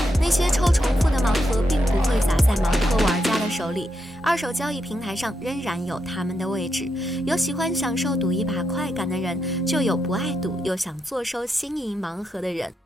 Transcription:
Already playing: wobble bass F1, ambient pad F3 C4 C5 F5
0.15 kick, closed hi-hat
0.32 closed hi-hat
0.49 closed hi-hat
0.67 wobble bass F1, ambient pad G#5, kick, closed hi-hat
0.84 snare, closed hi-hat
1.01 kick, closed hi-hat
1.18 closed hi-hat
1.27 closed hi-hat
1.36 snare, closed hi-hat
1.53 wobble bass F1, closed hi-hat
1.70 closed hi-hat
1.87 closed hi-hat
2.04 closed hi-hat
2.22 closed hi-hat
2.30 closed hi-hat
2.39 wobble bass C2, kick, closed hi-hat
2.56 wobble bass D#1, closed hi-hat
2.65 closed hi-hat
2.73 snare, closed hi-hat
2.82 snare
2.91 closed hi-hat
2.99 snare, closed hi-hat
3.08 snare, closed hi-hat
3.25 snare, closed hi-hat
3.34 snare
3.42 ambient pad F3 C4 C5 F5
6.18 ambient pad D#5
8.94 ambient pad F5

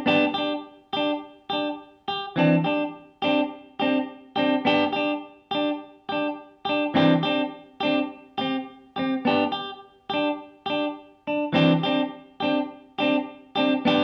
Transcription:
0.06 clean electric guitar B3 D4 G4
0.34 clean electric guitar D4 G4
0.93 clean electric guitar D4 G4
1.50 clean electric guitar D4 G4
2.08 clean electric guitar G4
2.36 clean electric guitar E3 C4 D4, muted clean electric guitar stroke
2.64 clean electric guitar D4 G4, muted clean electric guitar stroke
3.22 clean electric guitar C4 D4 G4
3.80 clean electric guitar C4 D4 G4
4.36 clean electric guitar C4 D4 G4
4.65 clean electric guitar B3 D4 G4
4.93 clean electric guitar D4 G4
5.51 clean electric guitar D4 G4
6.09 clean electric guitar D4 G4
6.65 clean electric guitar G4
6.69 clean electric guitar D4
6.94 clean electric guitar E3 C4 D4 G4
7.23 clean electric guitar C4 D4 G4
7.80 clean electric guitar D4 G4
7.85 clean electric guitar C4
8.38 clean electric guitar C4 G4, muted clean electric guitar stroke
8.96 clean electric guitar C4 G4, muted clean electric guitar stroke
9.25 clean electric guitar B3 D4 G4
9.52 clean electric guitar G4
10.10 clean electric guitar D4 G4
10.66 clean electric guitar D4 G4
11.27 clean electric guitar D4
11.53 clean electric guitar E3 C4 D4 G4
11.83 clean electric guitar C4 D4 G4
12.40 clean electric guitar C4 D4 G4
12.99 clean electric guitar C4 D4 G4
13.56 clean electric guitar C4 D4 G4
13.85 clean electric guitar B3 D4 G4

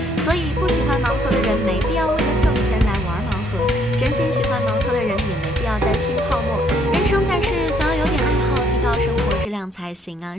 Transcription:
Already playing: tonewheel organ E2
0.17 snare, ride
0.30 tonewheel organ C#2, kick, ride
0.57 tonewheel organ B4
0.68 tonewheel organ A#1, hollow-body jazz guitar G#3 B3 E4, kick, hi-hat pedal, ride
0.93 ride
1.05 tonewheel organ G#1, kick, ride
1.09 tonewheel organ C#5
1.30 hollow-body jazz guitar G#3 B3 E4, tonewheel organ C#5, snare
1.43 tonewheel organ G1, kick, hi-hat pedal, ride
1.81 tonewheel organ G#1 B4, kick, ride
2.07 tonewheel organ G#1 D#5
2.19 tonewheel organ A#1, hollow-body jazz guitar G#3 B3 F#4 A#4, kick, snare, hi-hat pedal, ride
2.43 kick, ride
2.56 tonewheel organ B1, kick, snare, ride
2.81 kick, ride
2.94 tonewheel organ D#2, kick, hi-hat pedal, ride
3.32 tonewheel organ G#2, kick, ride
3.59 tonewheel organ B4
3.69 tonewheel organ A#2, kick, hi-hat pedal, ride
3.93 ride
4.06 tonewheel organ B2, kick, ride
4.12 tonewheel organ C#5
4.36 tonewheel organ C#5
4.44 tonewheel organ G#2, kick, hi-hat pedal, ride
4.68 ride
4.81 tonewheel organ E2 B4, kick, ride
5.06 tonewheel organ E2 D5
5.18 tonewheel organ D2, kick, hi-hat pedal, ride
5.43 ride
5.56 tonewheel organ B1, kick, ride
5.81 hollow-body jazz guitar E3 D4 G#4 B4, tonewheel organ G4
5.93 tonewheel organ E2 B4, kick, hi-hat pedal, ride
6.17 tonewheel organ D5, ride
6.31 tonewheel organ D#2 C#5, kick, ride
6.57 tonewheel organ B4
6.68 tonewheel organ C#2 A#4, hollow-body jazz guitar D#3 A#3 C#4 G4, kick, hi-hat pedal, ride
6.93 tonewheel organ C#2 G#4, snare, ride
7.06 tonewheel organ A#1 G4, kick
7.31 tonewheel organ A#1 G#4
7.43 tonewheel organ G1 A#4, kick, hi-hat pedal, ride
7.68 tonewheel organ C#5, ride
7.81 tonewheel organ G#1 B4, kick, ride
8.05 tonewheel organ F#4, snare
8.18 tonewheel organ A#1, hollow-body jazz guitar G#3 B3 F#4 A#4, kick, hi-hat pedal, ride
8.56 tonewheel organ B1 F#4, kick, ride
8.83 tonewheel organ G#4
8.93 tonewheel organ C#2 A#4, kick, hi-hat pedal, ride
9.18 tonewheel organ B4, snare, ride
9.31 tonewheel organ D#2 C#5, kick, ride

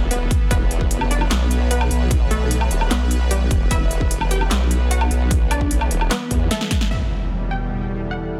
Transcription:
Already playing: supersaw synth E3 B3 A4
0.11 wobble bass E1, synth pluck B3 B4, closed hi-hat
0.21 wobble bass E1
0.31 kick, closed hi-hat
0.51 wobble bass E1, synth pluck B3 B4, supersaw synth B4, kick, closed hi-hat
0.71 closed hi-hat
0.81 kick
0.91 wobble bass F#1, closed hi-hat
1.01 low woodblock
1.11 synth pluck D4 D5, closed hi-hat
1.21 low woodblock
1.31 wobble bass B1, snare, clap, closed hi-hat
1.51 closed hi-hat
1.71 synth pluck B3 B4, closed hi-hat
1.81 low woodblock
1.91 wobble bass B1, closed hi-hat
2.11 kick, closed hi-hat
2.31 synth pluck A3 A4, closed hi-hat
2.51 closed hi-hat
2.61 low woodblock
2.71 wobble bass E1, closed hi-hat
2.81 low woodblock
2.91 wobble bass B1, synth pluck B3 B4, snare, clap, closed hi-hat
3.11 closed hi-hat
3.31 synth pluck G3 G4, closed hi-hat
3.51 wobble bass E1, kick, closed hi-hat
3.71 wobble bass E1, synth pluck E4 E5, kick, closed hi-hat
3.91 closed hi-hat
4.01 kick
4.11 wobble bass F#1, closed hi-hat
4.21 low woodblock
4.31 synth pluck G4 G5, closed hi-hat
4.41 low woodblock
4.51 wobble bass B1, snare, clap, closed hi-hat
4.71 closed hi-hat
4.91 synth pluck F#4 F#5, closed hi-hat
5.01 low woodblock
5.11 wobble bass B1, closed hi-hat
5.31 kick, closed hi-hat
5.51 synth pluck D4 D5, closed hi-hat, low woodblock
5.61 kick
5.71 closed hi-hat
5.81 low woodblock
5.91 wobble bass E1, closed hi-hat
6.01 low woodblock
6.11 synth pluck B3 B4, snare, clap, closed hi-hat
6.31 wobble bass E2, kick, closed hi-hat
6.51 synth pluck A3 A4, snare, closed hi-hat
6.61 snare
6.71 kick, snare, closed hi-hat
6.81 snare
6.91 supersaw synth E2 B2 G3, ambient pad E4, synth pluck E5, crash, impact
7.14 ambient pad A4
7.26 ambient pad D5
7.51 synth pluck G5
8.11 synth pluck F#5

